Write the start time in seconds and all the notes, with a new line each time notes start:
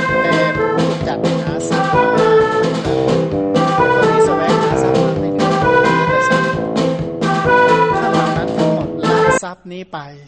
Already playing: C5
0.00 C5
0.09 A1, kick
0.30 E3 A3 D#4, snare
0.55 E2 A4, kick
0.75 E3 A3 C4, snare
0.89 snare
1.01 A1, kick
1.23 E3 A3 C4, snare
1.36 snare
1.47 E2, kick
1.59 snare
1.70 E3 A3 C4 G4, snare
1.82 snare
1.92 A1 B4, kick
2.10 B4
2.14 E3 A3 B3 A4, snare
2.28 snare
2.39 B1, kick, snare
2.50 snare
2.61 E3 A3 C4, snare
2.73 snare
2.85 C2, kick, crash
2.96 snare
3.07 E3 G3 C4, snare
3.31 G2, kick
3.54 E3 G3 C4 G4, snare
3.66 snare
3.77 C2 B4, kick
3.90 snare
4.01 E3 G3 D#4 A4, snare
4.24 G2 G4, kick, snare
4.47 E3 G3 A3 A4, snare
4.60 snare
4.70 C2, kick
4.83 snare
4.94 E3 G3 C4, snare
5.06 snare
5.16 G2, kick
5.39 E3 G3 C4 G4, snare
5.50 snare
5.62 C2 B4, kick
5.73 snare
5.84 E3 G3 C4 C5, snare
5.95 snare
6.06 B1 C5, kick
6.18 snare
6.30 E3 G3 C4, snare
6.42 snare
6.53 A1, kick
6.76 E3 A3 C4, snare
6.87 snare
6.99 E2, kick
7.21 E3 A3 B3 G4, snare
7.33 snare
7.45 A1 B4, kick
7.56 snare
7.67 E3 A3 C4 A4, snare
7.90 E2 G4, kick
8.01 snare
8.12 E3 A3 D#4, snare
8.25 snare
8.36 A1, kick
8.46 snare
8.58 E3 A3 D#4, snare
8.81 E2, kick
9.02 E3 A3 C4 A4, snare
9.15 snare
9.24 A1 C5, kick